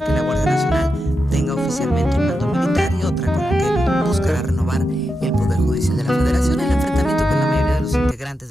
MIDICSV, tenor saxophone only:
0, 0, Header, 1, 2, 480
1, 0, Start_track
1, 0, Tempo, 489396
1, 437, Time_signature, 7, 3, 24, 8
1, 7958, End_track
2, 0, Start_track
2, 0, Title_t, "Tenor saxophone"
2, 0, Program_c, 0, 66
2, 0, Note_on_c, 0, 63, 85
2, 443, Note_off_c, 0, 63, 0
2, 452, Note_on_c, 0, 66, 92
2, 669, Note_off_c, 0, 66, 0
2, 701, Note_on_c, 0, 64, 79
2, 838, Note_off_c, 0, 64, 0
2, 1539, Note_on_c, 0, 61, 72
2, 1660, Note_on_c, 0, 59, 64
2, 1675, Note_off_c, 0, 61, 0
2, 1726, Note_on_c, 0, 61, 81
2, 1740, Note_off_c, 0, 59, 0
2, 1809, Note_on_c, 0, 59, 73
2, 1824, Note_off_c, 0, 61, 0
2, 1870, Note_on_c, 0, 58, 79
2, 1885, Note_off_c, 0, 59, 0
2, 2013, Note_on_c, 0, 61, 79
2, 2028, Note_off_c, 0, 58, 0
2, 2133, Note_on_c, 0, 62, 89
2, 2148, Note_off_c, 0, 61, 0
2, 2256, Note_on_c, 0, 53, 54
2, 2271, Note_off_c, 0, 62, 0
2, 2347, Note_on_c, 0, 56, 80
2, 2362, Note_off_c, 0, 53, 0
2, 2485, Note_on_c, 0, 60, 80
2, 2499, Note_off_c, 0, 56, 0
2, 2606, Note_on_c, 0, 62, 79
2, 2620, Note_off_c, 0, 60, 0
2, 2721, Note_off_c, 0, 62, 0
2, 2726, Note_on_c, 0, 67, 89
2, 2796, Note_off_c, 0, 67, 0
2, 3206, Note_on_c, 0, 63, 74
2, 3310, Note_on_c, 0, 65, 87
2, 3324, Note_off_c, 0, 63, 0
2, 3439, Note_on_c, 0, 67, 85
2, 3454, Note_off_c, 0, 65, 0
2, 3561, Note_on_c, 0, 68, 93
2, 3575, Note_off_c, 0, 67, 0
2, 3691, Note_on_c, 0, 65, 80
2, 3706, Note_off_c, 0, 68, 0
2, 3800, Note_on_c, 0, 60, 88
2, 3815, Note_off_c, 0, 65, 0
2, 3943, Note_on_c, 0, 56, 77
2, 3957, Note_off_c, 0, 60, 0
2, 4057, Note_on_c, 0, 55, 69
2, 4072, Note_off_c, 0, 56, 0
2, 4168, Note_off_c, 0, 55, 0
2, 4197, Note_on_c, 0, 51, 74
2, 4258, Note_off_c, 0, 51, 0
2, 5971, Note_on_c, 0, 59, 82
2, 6458, Note_on_c, 0, 61, 84
2, 6473, Note_off_c, 0, 59, 0
2, 6918, Note_on_c, 0, 63, 87
2, 6933, Note_off_c, 0, 61, 0
2, 7637, Note_off_c, 0, 63, 0
2, 7780, Note_on_c, 0, 59, 85
2, 7958, Note_off_c, 0, 59, 0
2, 7958, End_track
0, 0, End_of_file